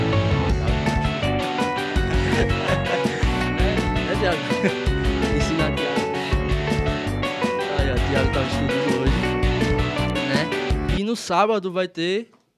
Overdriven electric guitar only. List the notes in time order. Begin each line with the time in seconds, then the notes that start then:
Already playing: E3 G3 C#4 G4
0.13 A2 E3 G3 C#4 G4
0.31 G3 C#4 G4
0.67 D3 F#3 A3 D4
1.05 D3 F#3 A3 D4
1.40 D3 G3 B3 D4
1.77 D3 G3 B3 D4
2.13 C#3 E3 A#3 C#4
2.49 C#3 E3 A#3 C#4
2.85 C#3 E3 A#3 C#4
3.23 B2 F#3 B3 D4
3.59 B2 F#3 B3 D4
3.97 B2 F#3 B3 D4
4.32 B2 F#3 B3 D4
4.67 B2 F#3 B3 D4
5.04 C#3 F#3 A3 C#4
5.41 C#3 F#3 A3 C#4
5.78 C#3 F#3 A3 C#4
6.14 C#3 F#3 A3 C#4
6.49 D3 F#3 A3 D4
6.86 D3 F#3 A3 D4
7.23 D3 G3 B3 D4
7.61 D3 G3 B3 D4
7.97 C#3 E3 A#3 C#4
8.33 C#3 E3 A#3 C#4
8.70 C#3 E3 A#3 C#4
9.07 B2 F#3 B3 D4
9.43 B2 F#3 B3 D4
9.79 B2 F#3 B3 D4
10.17 B2 F#3 B3 D4
10.52 B2 F#3 B3 D4
10.89 D3 F#3 A3 D4